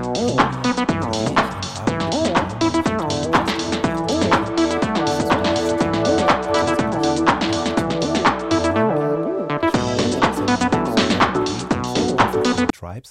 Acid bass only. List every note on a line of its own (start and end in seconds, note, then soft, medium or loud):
0.00 0.17 B2 medium
0.15 0.30 B3 medium
0.28 0.41 B2 medium
0.40 0.47 B3 loud
0.64 0.71 B3 loud
0.77 0.84 B3 medium
0.89 1.03 E3 medium
1.02 1.28 A2 loud
1.27 1.40 B2 medium
1.38 1.45 B3 loud
1.87 2.13 E3 medium
2.12 2.26 E4 medium
2.25 2.38 E3 medium
2.37 2.44 E4 loud
2.61 2.68 E4 loud
2.74 2.80 E4 medium
2.86 3.00 A3 medium
2.99 3.25 D3 loud
3.23 3.36 E3 medium
3.35 3.42 E4 loud
3.84 4.10 E3 medium
4.08 4.23 E4 medium
4.21 4.34 E3 medium
4.33 4.40 E4 loud
4.57 4.65 E4 loud
4.71 4.77 E4 medium
4.82 4.97 A3 medium
4.95 5.21 D3 loud
5.20 5.33 E3 medium
5.31 5.39 E4 loud
5.80 6.07 E3 medium
6.05 6.20 E4 medium
6.18 6.31 E3 medium
6.30 6.37 E4 loud
6.54 6.62 E4 medium
6.68 6.74 E4 medium
6.79 6.94 A3 medium
6.92 7.18 D3 loud
7.17 7.30 E3 medium
7.28 7.35 E4 loud
7.77 8.04 E3 medium
8.02 8.17 E4 medium
8.15 8.28 E3 medium
8.27 8.34 E4 loud
8.51 8.58 E4 loud
8.64 8.71 E4 medium
8.76 8.90 A3 medium
8.89 9.15 D3 loud
9.13 9.26 E3 medium
9.25 9.39 G4 medium
9.38 9.47 D3 loud
9.49 9.57 D3 medium
9.63 9.69 E4 medium
9.74 10.00 B2 medium
9.99 10.13 B3 medium
10.12 10.25 B2 medium
10.23 10.30 B3 loud
10.48 10.55 B3 loud
10.61 10.67 B3 medium
10.73 10.87 E3 medium
10.86 11.12 A2 loud
11.10 11.23 B2 medium
11.22 11.29 B3 loud
11.71 11.97 B2 medium
11.96 12.10 B3 medium
12.09 12.22 B2 medium
12.20 12.27 B3 loud
12.45 12.52 B3 loud
12.58 12.64 B3 medium